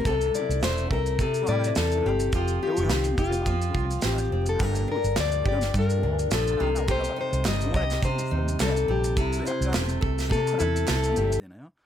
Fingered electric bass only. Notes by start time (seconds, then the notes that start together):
0.05 C2
0.49 C2
0.62 E1
0.91 C2
1.19 C3
1.48 A2
1.77 E2
2.06 G1
2.33 F1
2.78 F1
2.90 C2
3.18 F1
3.46 F2
3.75 C2
4.04 A1
4.31 F1
4.60 G1
5.04 G1
5.17 D2
5.46 G1
5.74 G2
6.03 D2
6.31 A#1
6.60 C2
7.33 C2
7.46 G1
7.74 C2
8.03 C3
8.32 D#2
8.60 C2
8.88 A#1
9.17 C2
9.61 C2
9.74 E1
10.03 C2
10.31 C3
10.60 E2
10.89 C2
11.17 G1